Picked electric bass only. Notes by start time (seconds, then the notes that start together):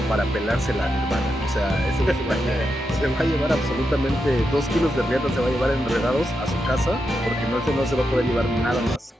Already playing: C2
0.51 C2
0.80 C2
1.10 C2
1.40 C2
1.70 C2
2.29 C2
2.89 C2
3.19 C2
3.49 C2
3.79 C2
4.09 A#1
4.69 A#1
5.28 A#1
5.59 A#1
5.88 A#1
6.17 A#1
6.48 A#1
7.07 A#1
7.67 A#1
7.97 A#1
8.27 A#1
8.57 D2
8.87 C2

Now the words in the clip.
para pelársela a Nirvana. O sea, ese güey se va a llevar, se va a llevar absolutamente dos kilos de riata, se va a llevar enredados a su casa, porque no se, no se va a poder llevar nada más.